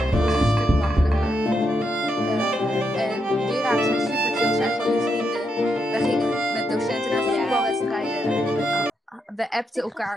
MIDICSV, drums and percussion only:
0, 0, Header, 1, 2, 480
1, 0, Start_track
1, 0, Key_signature, -1, "minor"
1, 0, Tempo, 281426
1, 227, Time_signature, 4, 2, 24, 8
1, 15178, End_track
2, 0, Start_track
2, 0, Title_t, "Bodhran"
2, 219, Note_on_c, 9, 64, 68
2, 365, Note_off_c, 9, 64, 0
2, 365, Note_on_c, 9, 64, 22
2, 480, Note_off_c, 9, 64, 0
2, 480, Note_on_c, 9, 64, 61
2, 590, Note_off_c, 9, 64, 0
2, 590, Note_on_c, 9, 64, 54
2, 700, Note_off_c, 9, 64, 0
2, 700, Note_on_c, 9, 64, 70
2, 871, Note_off_c, 9, 64, 0
2, 973, Note_on_c, 9, 64, 58
2, 1143, Note_off_c, 9, 64, 0
2, 1177, Note_on_c, 9, 64, 69
2, 1347, Note_off_c, 9, 64, 0
2, 1425, Note_on_c, 9, 64, 59
2, 1543, Note_off_c, 9, 64, 0
2, 1543, Note_on_c, 9, 64, 50
2, 1647, Note_off_c, 9, 64, 0
2, 1647, Note_on_c, 9, 64, 67
2, 1818, Note_off_c, 9, 64, 0
2, 1904, Note_on_c, 9, 64, 55
2, 2075, Note_off_c, 9, 64, 0
2, 15178, End_track
0, 0, End_of_file